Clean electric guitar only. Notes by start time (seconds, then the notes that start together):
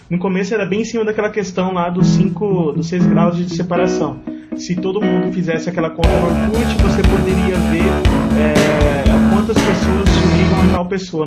1.99 E2 E3 G#3
2.25 E2 E3
2.50 E2 E3
2.75 E2 E3
3.00 E2 E3 G#3
3.25 E2
3.51 E2 E3
3.75 B3 D#4 F#4
4.01 B3 D#4
4.27 B3 D#4
4.52 B3 D#4
4.77 B3 D#4
5.01 B3 D#4 F#4
5.28 B3 D#4
5.53 B3 D#4
5.79 B3 D#4
6.04 D3 D4 F#4
6.29 D3 D4
6.53 D3 D4
6.79 D3 D4
7.03 D3 D4 F#4
7.29 D3 D4
7.54 D3 D4
7.79 D3 D4 F#4
8.05 A2 A3 C#4
8.29 A2 A3
8.55 A2 A3
8.80 A2 A3
9.05 A2 A3 C#4
9.55 A2 A3
9.80 A2 A3
10.05 E2 E3 G#3 B3 E4 F#4
10.30 G#3 B3 E4 F#4
10.55 G#3 B3 E4 F#4